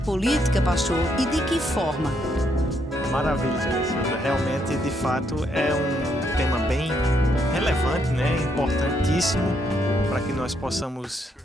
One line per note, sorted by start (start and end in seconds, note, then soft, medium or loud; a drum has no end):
0.01 0.33 A1 medium
0.23 0.65 E3 medium
0.23 0.65 G#3 medium
0.23 0.66 G#3 medium
0.23 0.65 B3 medium
0.23 0.66 C#4 medium
0.23 0.66 E4 medium
0.23 0.66 B4 medium
0.34 0.67 B1 medium
0.55 0.67 E3 medium
0.55 0.67 G#3 medium
0.55 0.67 A3 medium
0.55 0.67 B3 medium
0.55 0.68 C#4 medium
0.68 1.00 C#2 medium
0.68 0.90 E3 medium
0.68 0.89 G#3 medium
0.68 0.91 B3 medium
0.68 0.90 C#4 medium
0.68 0.91 E4 medium
0.68 0.90 G#4 medium
0.68 0.91 C#5 medium
0.89 1.02 D4 medium
0.89 1.00 F#4 medium
0.89 1.02 G#4 medium
0.89 1.02 B4 medium
0.89 1.01 F#5 loud
1.01 1.33 E2 loud
1.01 1.22 G#3 medium
1.01 1.22 C#4 medium
1.01 1.24 C#4 medium
1.01 1.22 E4 medium
1.01 1.24 G#4 medium
1.01 1.24 B4 medium
1.01 1.24 E5 loud
1.23 1.35 B3 medium
1.23 1.34 D4 medium
1.23 1.36 E4 medium
1.23 1.35 G#4 medium
1.23 1.35 D5 medium
1.34 1.67 D#2 medium
1.34 1.54 F#3 medium
1.34 1.54 A3 medium
1.34 1.55 A3 medium
1.34 1.54 C#4 medium
1.34 1.55 D#4 medium
1.34 1.55 F#4 medium
1.34 1.56 C#5 loud
1.55 1.89 C#3 medium
1.55 1.89 F#3 medium
1.55 1.90 A3 medium
1.55 1.89 B3 medium
1.55 1.90 F#4 medium
1.55 1.90 B4 medium
1.59 1.91 D#4 medium
1.68 2.00 C#2 medium
1.88 2.51 C3 medium
1.88 2.51 E3 medium
1.88 2.51 G#3 medium
1.93 2.53 F#3 medium
1.93 2.54 C4 medium
1.93 2.53 E4 medium
1.93 2.53 G#4 medium
2.01 2.21 G#1 medium
2.21 2.53 F#3 medium
2.21 2.53 G#3 medium
2.21 2.54 C4 medium
2.21 2.54 E4 medium
2.21 2.54 B4 medium
2.21 muted upright bass stroke soft
2.35 2.67 C2 medium
2.54 2.66 E3 medium
2.54 2.66 G#3 medium
2.54 2.66 B3 medium
2.54 2.66 C#4 medium
2.54 2.67 E4 medium
2.68 3.00 C#2 medium
2.89 3.31 E3 medium
2.89 3.31 G#3 medium
2.89 3.33 B3 medium
2.89 3.31 C#4 medium
2.89 3.33 E4 medium
2.89 3.33 G#4 medium
2.89 3.33 C#5 medium
3.02 3.12 B1 medium
3.12 3.22 G#1 medium
3.22 3.33 E1 medium
3.22 3.33 E3 medium
3.22 3.33 G#3 soft
3.22 3.33 B3 medium
3.22 3.33 C#4 medium
3.22 3.34 E4 medium
3.34 3.66 F#2 medium
3.34 3.55 G#3 medium
3.34 3.56 B3 medium
3.34 3.57 C#4 medium
3.34 3.56 E4 medium
3.34 3.57 G#4 medium
3.34 3.57 B4 medium
3.34 3.57 E5 loud
3.56 3.68 B2 medium
3.56 3.68 E3 medium
3.56 3.68 G#3 medium
3.56 3.69 E4 medium
3.56 3.69 B4 medium
3.56 3.69 C#5 medium
3.56 3.69 G#5 loud
3.67 3.99 E2 medium
3.67 3.89 F#4 medium
3.67 3.90 B4 medium
3.71 3.90 D4 medium
3.71 3.90 G#4 medium
3.71 3.91 F#5 loud
3.88 3.99 E3 medium
3.88 3.99 G3 medium
3.88 4.01 G#3 medium
3.88 4.00 B3 medium
3.88 4.01 B3 medium
3.88 4.00 C#4 medium
3.88 4.01 E4 medium
3.88 4.00 F#4 medium
3.93 4.03 C#4 medium
3.93 4.03 G#4 medium
3.93 4.03 B4 medium
3.93 4.03 E5 medium
4.00 4.33 A2 medium
4.00 4.13 B3 medium
4.00 4.12 D4 medium
4.00 4.12 E4 medium
4.00 4.13 D5 loud
4.04 4.13 G4 medium
4.24 4.54 E3 medium
4.24 4.54 G3 medium
4.24 4.54 B3 medium
4.24 4.54 C#4 medium
4.24 4.54 E4 medium
4.24 4.54 G4 medium
4.24 4.54 C#5 medium
4.33 4.66 F#2 medium
4.56 5.18 C#3 medium
4.56 5.18 E3 medium
4.56 5.20 G3 medium
4.56 5.18 A3 medium
4.56 5.20 C#4 medium
4.56 5.20 E4 medium
4.60 5.20 A4 medium
4.66 4.78 G2 medium
4.66 4.86 E3 medium
4.66 4.86 G3 soft
4.66 4.87 B3 soft
4.66 4.87 C#4 soft
4.66 4.87 F#4 medium
4.78 4.88 E2 medium
4.89 4.99 C#2 medium
5.00 5.32 A2 medium
5.00 5.19 E3 medium
5.00 5.20 G3 soft
5.00 5.20 B3 soft
5.00 5.20 C#4 medium
5.00 5.20 G4 medium
5.33 5.53 D2 medium
5.54 5.65 D3 medium
5.54 5.65 F#3 medium
5.54 5.97 F#3 medium
5.54 5.97 A3 medium
5.54 5.66 A3 medium
5.54 5.98 A3 medium
5.54 5.96 C#4 medium
5.54 5.66 C#4 medium
5.54 5.66 E4 medium
5.54 5.98 E4 medium
5.54 5.98 F#4 medium
5.54 5.98 C#5 medium
5.54 muted upright bass stroke soft
5.66 5.99 F#2 medium
5.99 6.32 E2 medium
5.99 6.21 F#3 medium
5.99 6.21 A3 medium
5.99 6.22 A3 medium
5.99 6.21 D4 medium
5.99 6.22 E4 medium
5.99 6.22 F#4 medium
5.99 6.22 D5 medium
6.21 6.33 G#3 medium
6.21 6.33 E4 medium
6.21 6.33 A4 medium
6.21 6.33 C#5 medium
6.21 6.35 G#5 loud
6.33 6.66 D2 medium
6.33 6.52 A3 medium
6.33 6.53 C#4 medium
6.33 6.53 E4 medium
6.33 6.53 F#4 medium
6.33 6.54 A4 medium
6.33 6.54 C#5 medium
6.33 6.54 F#5 loud
6.53 6.66 A3 medium
6.53 6.66 C#4 medium
6.53 6.67 C#4 medium
6.53 6.66 E4 medium
6.53 6.67 F#4 medium
6.53 6.67 A4 medium
6.53 6.67 E5 medium
6.66 6.99 C#2 medium
6.87 7.29 E3 medium
6.87 7.29 G3 medium
6.87 7.31 G3 medium
6.87 7.29 B3 medium
6.87 7.31 C#4 medium
6.87 7.31 E4 medium
6.87 7.31 B4 medium
6.99 7.32 B1 loud
7.21 7.32 D3 medium
7.21 7.32 G3 medium
7.21 7.32 A#3 medium
7.21 7.32 C4 medium
7.21 7.32 E4 medium
7.32 7.65 C2 medium
7.32 7.54 G3 medium
7.32 7.52 A#3 medium
7.32 7.55 A#3 medium
7.32 7.54 D4 medium
7.32 7.54 E4 medium
7.32 7.55 G4 medium
7.32 7.55 D5 medium
7.53 7.66 A#3 medium
7.53 7.66 E4 medium
7.53 7.67 E4 medium
7.53 7.66 G4 medium
7.53 7.66 A#4 medium
7.53 7.67 D5 medium
7.53 7.67 G5 medium
7.64 7.98 D2 medium
7.64 7.88 D4 medium
7.64 7.87 F#4 medium
7.64 7.88 G4 medium
7.64 7.88 A#4 medium
7.64 7.88 F#5 loud
7.86 7.99 G3 medium
7.86 7.99 A#3 medium
7.86 7.99 E4 medium
7.86 8.01 A#4 medium
7.86 8.01 E5 medium
7.90 8.01 D4 medium
7.90 8.01 G4 medium
7.99 8.32 B1 medium
8.20 8.62 F#3 medium
8.20 8.63 A3 medium
8.20 8.62 B3 medium
8.20 8.62 D4 medium
8.20 8.63 D4 medium
8.20 8.63 F#4 medium
8.20 8.63 B4 medium
8.32 8.65 C#2 medium
8.54 8.97 D3 medium
8.54 8.97 A3 medium
8.54 8.97 B3 medium
8.54 8.97 C#4 medium
8.54 8.98 F#4 medium
8.65 8.98 D2 medium
8.65 8.87 F#3 medium
8.65 8.86 A3 medium
8.65 8.88 A3 medium
8.65 8.87 C#4 medium
8.65 8.87 D4 medium
8.65 8.88 F#4 medium
8.65 8.87 C#5 medium
8.87 9.21 A3 medium
8.87 9.20 D4 medium
8.87 9.21 D4 medium
8.87 9.20 F#4 medium
8.87 9.21 A4 medium
8.87 9.21 C#5 medium
8.87 9.21 F#5 loud
8.99 9.19 F#2 medium
9.20 9.32 C#4 medium
9.20 9.31 E4 medium
9.20 9.32 F#4 medium
9.20 9.32 A4 medium
9.20 9.33 E5 medium
9.20 muted upright bass stroke soft
9.30 9.65 A#2 medium
9.30 10.49 F3 medium
9.30 9.52 F3 medium
9.30 9.52 G#3 medium
9.30 9.52 A#3 medium
9.30 10.50 A#3 medium
9.30 10.49 D4 medium
9.30 9.52 D4 medium
9.30 10.51 F4 medium
9.30 10.49 G#4 medium
9.30 10.50 G#4 medium
9.30 10.51 D5 loud
9.34 9.53 E4 medium
9.66 9.98 G2 medium
9.86 9.98 F3 medium
9.86 9.98 G#3 medium
9.86 9.98 A#3 medium
9.86 9.98 D4 medium
9.86 9.98 G4 medium
9.98 10.31 G#2 medium
10.32 10.64 E2 medium
10.65 10.82 F2 medium
10.65 10.82 E3 medium
10.65 10.82 G3 medium
10.65 10.82 A3 medium
10.65 10.82 E4 medium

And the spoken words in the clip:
política, pastor, e de que forma? Maravilha, Tenecilda. Realmente, de fato, é um tema bem relevante, né? importantíssimo para que nós possamos